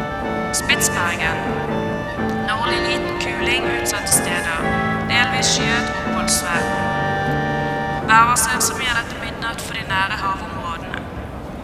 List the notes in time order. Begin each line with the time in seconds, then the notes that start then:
Already playing: A4 D5
0.10 G5
0.21 A1 A2 F#3 A3 D4 A4 D5 F#5
0.45 F1
0.53 E2
0.59 F2 A#5
0.65 F#2 G3
0.69 G1 G2 A#3 D4 A4 D5 A5
1.08 F5
1.19 A#4 D5 G5
1.43 D2 D3 G3 A#3 D4 A4
1.58 G5
1.68 A1 A2 G3 A3 D4 A4 D5 A5
2.07 A#5
2.17 A1 A2 G3 A3 D4 A4 D5 G5
2.55 A5
2.64 A#1 A#2 F3 A#3 D4 G4 D5 F5 A#5
3.04 C6
3.14 D5 F5 A#5
3.39 A#1 A#2 F3 A#3 D4 G4
3.53 A5
3.62 A#1 A#2 F3 A#3 D4 G#4 D5 F5 G#5
4.02 G5
4.11 F1 F2 F3 A#3 D4 G#4 D5 F5
4.16 G#5
4.51 F5
4.58 A1 A2 E3 A3 C#4 G4 C#5 E5
4.98 F#5
5.09 C#5 E5 G5
5.31 E1 E2 E3 A3 C#4 G4
5.46 A5
5.55 D2 D3 F#3 A3 D4 A4 D5 F#5
5.94 A#5
6.04 A1 A2 F#3 A3 D4 A4 D5 F#5 A5
6.42 F#5
6.52 G1 G2 G3 A#3 D4 A#4 D5 G5
7.24 D2 D3 G3 A#3 D4
7.28 A#4
8.01 D2 D3 F#3 C4 D4 A4
8.52 G1 G2 A#3 G4 A4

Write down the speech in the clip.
Spitsbergen. Nordlig liten kuling utsatte steder. Delvis skyet oppholdsvær. Værvarsel som gjør dette midnatt for de nære havområdene.